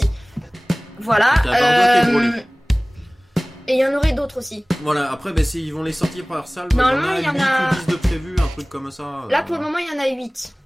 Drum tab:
CC |----------------|----------------|----------------|--x-------------|
HH |x---x---x---x---|x---x---x---x---|x---x---x-------|----------------|
SD |---oo-------o---|----o-------o---|---oo-------o-oo|o---------------|
BD |o-------o-------|o-------o-------|o-------o-------|o-o-------------|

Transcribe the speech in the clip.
sortis. Voilà. Bardock et Broly. Et il y en aurait d'autres aussi. Voilà, après c'est- ils vont les sortir par salle. Normalement, il y en a y en 8 a- ou 10 de prévus, un truc comme ça. Là, euh, pour le moment, il y en a 8.